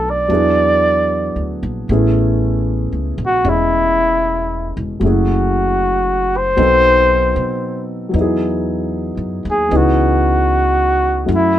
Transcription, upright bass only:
0.00 0.25 B1 medium
0.30 1.31 E2 medium
1.36 1.60 D2 medium
1.63 1.87 A#1 medium
1.89 2.90 A1 medium
2.92 3.17 C#2 soft
3.18 3.43 A#1 medium
3.44 4.73 E1 medium
4.77 5.00 E1 medium
5.01 6.53 F#1 medium
6.57 7.32 B1 medium
7.36 8.10 B2 medium
8.14 9.14 E2 medium
9.17 9.42 F#2 medium
9.45 9.69 D#2 medium
9.71 11.24 C#2 medium
11.28 11.58 F#2 medium

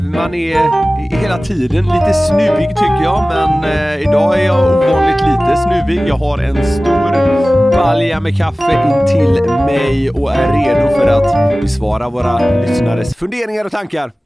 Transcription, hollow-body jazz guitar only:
0.13 0.24 G3 medium
0.13 0.24 A#3 medium
0.13 0.24 D#4 medium
1.12 1.41 G3 medium
1.12 1.41 A#3 medium
1.12 1.42 D#4 medium
2.46 2.57 G#3 medium
2.46 2.57 D4 medium
2.46 2.57 G4 medium
3.63 3.73 G#3 soft
3.63 3.74 D4 medium
3.63 3.74 G4 medium
4.81 4.91 D#3 medium
4.81 4.91 C#4 medium
4.81 4.91 G4 medium
4.81 4.91 C5 medium
5.96 6.07 G#3 medium
5.96 6.07 D4 medium
5.96 6.08 G4 medium
6.55 6.82 G#3 medium
6.55 6.83 D4 medium
6.55 6.83 G4 medium
6.85 7.23 G#3 medium
6.85 7.23 D4 medium
6.85 7.23 G4 medium
7.25 7.41 F3 soft
7.25 7.41 C4 soft
7.25 7.41 D#4 soft
7.25 7.41 G#4 medium
7.72 7.82 G#3 soft
7.72 7.83 D4 soft
7.72 7.83 G4 medium
8.71 8.87 D#3 soft
8.71 8.87 C#4 medium
8.71 8.87 G4 medium
8.71 8.87 C5 medium
9.75 9.86 D#3 medium
9.75 9.86 C#4 medium
9.75 9.86 G4 medium
9.75 9.86 C5 medium
10.33 10.44 D#3 medium
10.33 10.44 C#4 medium
10.33 10.45 G4 medium
10.33 10.45 C5 medium
10.74 11.18 G#3 soft
10.74 11.18 D4 medium
10.74 11.18 G4 medium
11.50 11.61 G#3 medium
11.50 11.61 D4 medium
11.50 11.61 G4 medium
12.38 12.65 F3 soft
12.38 12.66 B3 medium
12.38 12.66 D#4 medium
12.66 13.05 F3 medium
12.66 13.05 B3 medium
12.66 13.06 D#4 medium

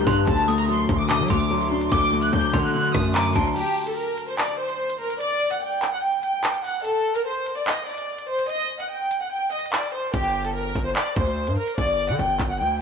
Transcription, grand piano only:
0.00 0.27 D3 medium
0.00 0.30 G3 loud
0.00 0.29 A#3 medium
0.00 0.07 D4 medium
0.07 0.27 D4 medium
0.27 0.88 D3 medium
0.48 1.29 A3 medium
0.69 1.49 F#3 medium
0.89 1.08 D3 medium
1.09 1.90 D3 medium
1.30 2.11 A3 medium
1.51 2.32 F#3 medium
1.71 2.74 D4 medium
1.92 2.52 D3 medium
2.12 2.93 A3 medium
2.33 3.14 F#3 medium
2.53 2.73 D3 medium
2.74 3.56 D3 medium
2.95 3.56 A3 medium
3.15 3.56 F#3 medium
3.36 3.56 D4 medium

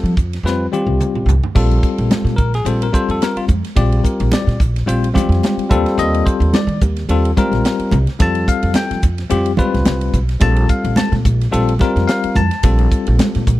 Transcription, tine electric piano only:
0.00 0.13 G3 medium
0.00 0.13 C4 medium
0.00 0.14 F4 medium
0.00 0.14 A4 medium
0.44 0.65 G3 medium
0.44 0.65 C4 medium
0.44 0.65 F4 medium
0.44 0.66 B4 medium
0.72 1.32 G3 medium
0.72 1.32 C4 medium
0.72 1.32 F4 medium
0.72 1.32 G4 medium
1.55 2.35 G3 medium
1.55 2.35 C4 medium
1.55 2.35 F4 medium
1.55 2.35 A4 medium
2.36 2.52 A#4 medium
2.55 2.66 G#4 medium
2.66 2.86 G3 medium
2.66 2.86 C4 medium
2.66 2.87 F4 medium
2.66 2.82 A4 medium
2.66 2.87 C5 medium
2.83 2.94 A#4 medium
2.93 3.53 G3 medium
2.93 3.53 C4 medium
2.93 3.36 F4 medium
2.93 3.10 A4 medium
2.93 3.09 C5 medium
3.11 3.22 A4 medium
3.23 3.37 A#4 medium
3.37 3.44 F4 medium
3.76 4.56 G3 medium
3.76 4.56 C4 medium
3.76 4.56 F4 medium
3.76 4.56 G4 medium
3.76 4.04 D5 medium
4.04 4.31 A#4 medium
4.33 4.60 D5 medium
4.86 5.07 G3 medium
4.86 5.08 C4 medium
4.86 5.08 F4 medium
4.86 5.08 C5 medium
5.14 5.68 G3 medium
5.14 5.69 C4 medium
5.14 5.69 F4 medium
5.14 5.70 G4 medium
5.70 6.59 G3 medium
5.70 6.60 C4 medium
5.70 6.60 F4 medium
5.70 6.60 A4 medium
5.99 6.26 D#5 medium
6.26 6.53 C5 medium
6.55 6.81 D5 medium
7.09 7.30 G3 medium
7.09 7.30 C4 medium
7.09 7.31 F4 medium
7.09 7.31 A4 medium
7.37 7.97 G3 medium
7.37 7.97 C4 medium
7.37 7.97 F4 medium
7.37 7.97 A#4 medium
8.19 8.99 G3 medium
8.19 8.99 C4 medium
8.19 8.99 F4 medium
8.19 9.00 A4 medium
8.19 8.48 A5 loud
8.48 8.75 F5 medium
8.76 9.03 G5 medium
9.30 9.51 G3 medium
9.30 9.51 C4 medium
9.30 9.51 F4 medium
9.30 9.51 G4 medium
9.57 10.18 G3 medium
9.57 10.18 C4 medium
9.57 10.18 F4 medium
9.57 10.18 B4 medium
10.40 11.20 G3 medium
10.40 11.21 C4 medium
10.40 11.21 F4 medium
10.40 11.21 A4 medium
10.40 10.69 A5 medium
10.69 10.96 F5 medium
10.97 11.14 A5 medium
11.52 11.73 G3 medium
11.52 11.73 C4 medium
11.52 11.73 F4 medium
11.52 11.73 A4 medium
11.80 12.40 G3 medium
11.80 12.40 C4 medium
11.80 12.40 F4 medium
11.80 12.41 A#4 medium
12.07 12.35 F5 medium
12.36 13.15 A5 medium
12.64 13.43 G3 medium
12.64 13.43 C4 medium
12.64 13.43 F4 medium
12.64 13.44 A4 medium

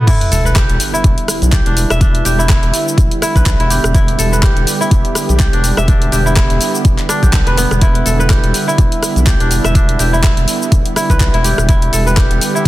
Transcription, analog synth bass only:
0.32 0.66 E1 loud
0.69 0.78 E1 medium
1.04 1.16 E1 loud
1.42 1.62 B1 medium
1.66 1.86 E1 loud
1.90 2.22 E1 loud
2.25 2.59 E1 loud
2.63 2.72 E1 medium
2.98 3.09 E1 loud
3.35 3.55 B1 medium
3.60 3.79 E1 loud
3.84 4.16 E1 loud
4.19 4.53 E1 loud
4.56 4.65 E1 medium
4.91 5.03 E1 loud
5.29 5.49 B1 medium
5.53 5.73 E1 loud
5.77 6.09 E1 loud
6.12 6.46 E1 loud
6.50 6.59 E1 medium
6.85 6.96 E1 loud
7.23 7.42 B1 medium
7.47 7.66 E1 medium
7.71 8.03 E1 medium
8.06 8.40 E1 loud
8.44 8.52 E1 medium
8.78 8.90 E1 loud
9.16 9.36 B1 medium
9.40 9.60 E1 loud
9.65 9.96 E1 loud
9.99 10.33 E1 loud
10.37 10.46 E1 medium
10.72 10.83 E1 loud
11.10 11.29 B1 medium
11.34 11.53 E1 loud
11.58 11.90 E1 loud
11.93 12.27 E1 loud
12.30 12.39 E1 medium

